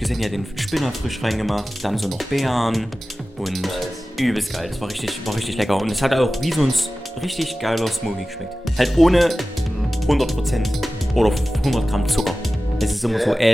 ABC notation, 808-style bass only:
X:1
M:4/4
L:1/16
Q:1/4=167
K:G#dor
V:1 name="808-style bass" clef=bass
G,,,6 z4 A,,,6 | G,,,6 z4 B,,,6 | A,,,6 z4 B,,,6 | A,,,6 z4 C,,6 |
A,,,6 z4 B,,,6 | A,,,6 z8 z2 | G,,,6 z4 A,,,6 | G,,,6 z4 B,,,2 A,,,2 A,,, z |
G,,,6 z4 A,,,6 |]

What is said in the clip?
gesehen, hat den Spinner frisch reingemacht, dann so noch Beeren und nice. übelst geil. Das war richtig, war richtig lecker. Und es hat auch wie so ein richtig geiler Smoothie geschmeckt. Halt ohne Hm. 100% oder 100 Gramm Zucker. Es ist immer Ja, so ja.